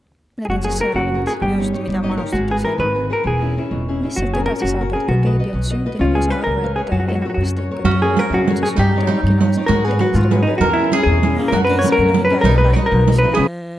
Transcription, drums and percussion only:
7.85 riq
8.17 riq
8.48 riq
8.78 riq
9.08 riq
9.41 riq
9.69 riq
10.00 riq
10.31 riq
10.61 riq
10.78 riq
10.92 riq
11.23 riq
11.52 riq
11.84 riq
12.14 riq
12.44 riq
12.76 riq
13.07 riq
13.37 riq

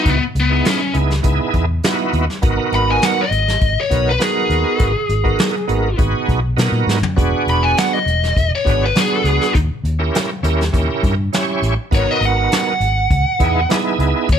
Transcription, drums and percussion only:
0.06 kick, closed hi-hat
0.35 closed hi-hat
0.65 snare, closed hi-hat
0.94 closed hi-hat
1.10 snare
1.24 kick, closed hi-hat
1.54 kick, closed hi-hat
1.83 snare, closed hi-hat
2.13 closed hi-hat
2.30 snare
2.42 kick, closed hi-hat
2.72 closed hi-hat
3.02 snare, closed hi-hat
3.32 closed hi-hat
3.48 snare
3.61 kick, closed hi-hat
3.91 kick, closed hi-hat
4.20 snare, closed hi-hat
4.50 closed hi-hat
4.79 kick, closed hi-hat
5.09 closed hi-hat
5.25 kick
5.39 snare, closed hi-hat
5.69 closed hi-hat
5.99 kick, closed hi-hat
6.29 kick, closed hi-hat
6.58 snare, closed hi-hat
6.89 snare
7.03 floor tom
7.18 kick, closed hi-hat
7.48 closed hi-hat
7.77 snare, closed hi-hat
8.08 closed hi-hat
8.24 snare
8.37 kick, closed hi-hat
8.66 kick, closed hi-hat
8.95 snare, closed hi-hat
9.25 closed hi-hat
9.41 snare
9.55 kick, closed hi-hat
9.85 closed hi-hat
10.15 snare, closed hi-hat
10.44 closed hi-hat
10.61 snare
10.74 kick, closed hi-hat
11.03 kick, closed hi-hat
11.33 snare, closed hi-hat
11.63 closed hi-hat
11.92 kick, closed hi-hat
12.22 closed hi-hat
12.52 snare, closed hi-hat
12.81 closed hi-hat
13.11 kick, closed hi-hat
13.40 kick, closed hi-hat
13.70 snare, closed hi-hat
14.00 closed hi-hat
14.29 kick, closed hi-hat

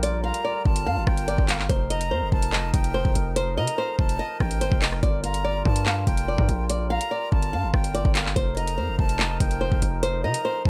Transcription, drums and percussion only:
0.03 closed hi-hat
0.34 closed hi-hat
0.65 kick
0.76 closed hi-hat
1.07 kick, cross-stick
1.17 closed hi-hat
1.28 closed hi-hat
1.38 kick
1.49 clap, closed hi-hat
1.59 clap
1.70 kick, closed hi-hat
1.90 closed hi-hat
2.01 closed hi-hat
2.32 kick
2.42 closed hi-hat
2.53 clap
2.74 kick, closed hi-hat
2.84 closed hi-hat
3.05 kick
3.15 closed hi-hat
3.36 closed hi-hat
3.67 closed hi-hat
3.99 kick
4.09 closed hi-hat
4.40 kick, cross-stick
4.51 closed hi-hat
4.61 closed hi-hat
4.72 kick
4.82 clap, open hi-hat
4.92 cross-stick
5.03 kick, closed hi-hat
5.24 closed hi-hat
5.34 closed hi-hat
5.65 kick
5.76 closed hi-hat
5.86 clap
6.07 kick, closed hi-hat
6.17 closed hi-hat
6.38 kick
6.49 closed hi-hat
6.70 closed hi-hat
7.01 closed hi-hat
7.32 kick
7.42 closed hi-hat
7.74 kick, cross-stick
7.84 closed hi-hat
7.95 closed hi-hat
8.05 kick
8.15 clap, closed hi-hat
8.26 clap
8.36 kick, closed hi-hat
8.57 closed hi-hat
8.67 closed hi-hat
8.99 kick
9.09 closed hi-hat
9.19 clap
9.40 kick, closed hi-hat
9.51 closed hi-hat
9.72 kick
9.82 closed hi-hat
10.03 closed hi-hat
10.34 closed hi-hat
10.65 kick

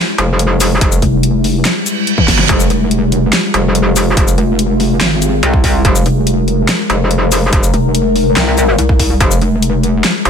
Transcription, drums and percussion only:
0.18 closed hi-hat
0.39 closed hi-hat
0.60 open hi-hat, shaker
0.81 kick, closed hi-hat
0.92 shaker
1.02 kick, closed hi-hat
1.23 closed hi-hat
1.44 open hi-hat
1.65 snare, clap, closed hi-hat
1.86 closed hi-hat, shaker
2.07 closed hi-hat
2.18 kick, high tom
2.28 kick, snare, open hi-hat
2.39 snare
2.49 kick, closed hi-hat
2.60 shaker
2.70 closed hi-hat
2.91 closed hi-hat
3.12 closed hi-hat
3.33 snare, clap, closed hi-hat
3.54 closed hi-hat
3.75 closed hi-hat
3.96 open hi-hat, shaker
4.17 kick, closed hi-hat
4.28 shaker
4.38 closed hi-hat
4.59 closed hi-hat
4.80 open hi-hat
5.01 snare, clap, closed hi-hat
5.22 closed hi-hat, shaker
5.43 closed hi-hat
5.54 kick
5.64 kick, open hi-hat
5.85 kick, closed hi-hat
5.96 shaker
6.06 closed hi-hat
6.27 closed hi-hat
6.48 closed hi-hat
6.69 snare, clap, closed hi-hat
6.90 closed hi-hat
7.11 closed hi-hat
7.32 open hi-hat, shaker
7.53 kick, closed hi-hat
7.63 shaker
7.74 closed hi-hat
7.95 closed hi-hat
8.16 open hi-hat
8.37 snare, clap, closed hi-hat
8.58 closed hi-hat, shaker
8.79 closed hi-hat
8.89 kick
8.99 kick, open hi-hat
9.20 kick, closed hi-hat
9.31 shaker
9.41 closed hi-hat
9.62 closed hi-hat
9.83 closed hi-hat
10.04 snare, clap, closed hi-hat
10.25 closed hi-hat

